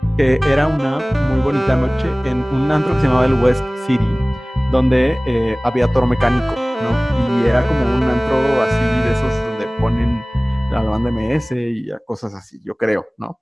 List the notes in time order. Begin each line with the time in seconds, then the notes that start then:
0.03 A1 C5 G5 B5
0.39 G1 G4
0.62 E4
0.79 C4
0.99 A3
1.11 A1 D4
1.32 C2 C4
1.52 G3
1.67 C2
1.71 E3
1.88 A3
2.06 G3
2.23 G3
2.92 A1
3.28 G1
4.00 A1
4.19 C2
4.56 C2
5.81 A1 A5
6.18 G1 G4
6.39 E4
6.56 C4
6.75 A3
6.90 A1 D4
7.09 C2 C4
7.28 G3
7.46 C2 E3
7.65 A3
7.84 G3
8.01 A3
8.71 A1
9.07 G1
9.79 A1
9.99 C2
10.15 muted fingered electric bass stroke
10.35 C2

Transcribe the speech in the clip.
que era una muy bonita noche en un antro que se llamaba el West City, donde eh, había toro mecánico, ¿no? Y era como un antro así de esos donde ponen a la banda MS y a cosas así, yo creo, ¿no?